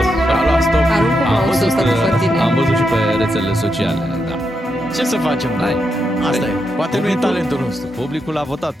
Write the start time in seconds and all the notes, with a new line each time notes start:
Already playing: E3 C4 E4 F#4 E5
0.17 C2 E4
0.46 C2
0.73 C2
1.01 C3
1.29 A2 C4 E4
1.56 A2
1.84 A2 E4
2.12 A2
2.40 A3
2.68 A2
2.95 A2
3.23 A2
3.51 A2
3.79 A3
4.06 F#3 B3 D4 B4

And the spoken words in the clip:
stop. A luat stop. Arunc cu Am mouse-ul văzut, ăsta după uh, tine. am văzut și pe rețelele sociale, da. Ce să facem? N-ai. N-ai. Asta Păi, e. Poate nu e publicul- talentul nostru. Publicul a votat.